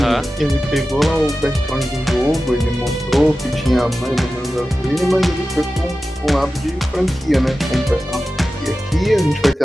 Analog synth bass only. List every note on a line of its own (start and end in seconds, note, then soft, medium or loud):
0.10 0.22 G1 medium
0.24 0.35 G1 medium
0.37 0.48 G1 medium
0.50 0.61 G1 loud
0.63 0.74 G1 medium
0.76 0.87 G1 loud
0.89 1.00 G1 medium
1.02 1.14 G2 loud
1.16 1.27 G1 medium
1.29 1.40 G1 loud
1.42 1.53 G1 medium
1.55 1.66 G1 loud
1.68 1.79 G1 medium
1.81 1.93 F1 loud
1.95 2.06 G1 medium
2.08 2.19 G1 loud
2.21 2.32 G1 medium
2.34 2.45 G1 medium
2.47 2.58 G1 medium
2.60 2.72 G1 loud
2.74 2.85 G1 medium
2.87 2.98 G1 medium
3.00 3.11 G1 medium
3.13 3.24 G2 loud
3.26 3.37 G1 medium
3.39 3.50 G1 loud
3.52 3.64 G1 medium
3.66 3.77 C2 loud
3.79 3.90 C2 medium
3.92 4.03 A#1 medium
4.05 4.16 C2 medium
4.18 4.29 C2 loud
4.31 4.43 C2 medium
4.45 4.56 C2 loud
4.58 4.69 C2 medium
4.71 4.82 C2 loud
4.84 4.95 C2 medium
4.97 5.08 C2 medium
5.10 5.22 C2 medium
5.24 5.35 G1 loud
5.37 5.48 C2 medium
5.50 5.61 C2 loud
5.63 5.74 C2 medium
5.76 5.87 C2 loud
5.89 6.01 C2 medium
6.03 6.14 A#1 loud
6.16 6.27 C2 medium
6.29 6.40 C2 loud
6.42 6.53 C2 medium
6.55 6.66 C2 medium
6.68 6.79 C2 medium
6.82 6.93 C2 loud
6.95 7.06 C2 medium
7.08 7.19 C2 medium
7.21 7.32 C2 medium
7.34 7.45 C2 loud
7.47 7.58 G1 medium
7.60 7.72 C2 loud
7.74 7.85 C2 medium
7.87 7.98 G1 loud
8.00 8.11 G1 medium
8.13 8.24 F1 loud
8.26 8.37 G1 medium
8.39 8.50 G1 loud
8.53 8.64 G1 medium
8.66 8.77 G1 loud
8.79 8.90 G1 medium
8.92 9.03 G1 loud
9.05 9.16 G1 medium
9.18 9.29 G1 medium
9.31 9.43 G1 medium
9.45 9.53 G2 loud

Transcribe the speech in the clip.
Aham. ele pegou lá o background do jogo, ele mostrou que tinha mais ou menos a ver, mas ele foi pra um, pra um lado de franquia, né? A gente vai ser uma franquia aqui, a gente vai ter